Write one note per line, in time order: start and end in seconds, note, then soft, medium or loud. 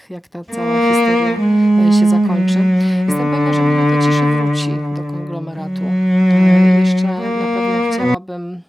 0.53 1.37 A#3 medium
1.41 2.26 G#3 medium
2.27 3.09 F#3 medium
3.09 5.16 D3 medium
5.57 7.18 F#3 medium
7.22 8.03 A#3 medium
8.03 8.14 B2 medium
8.03 8.14 B3 medium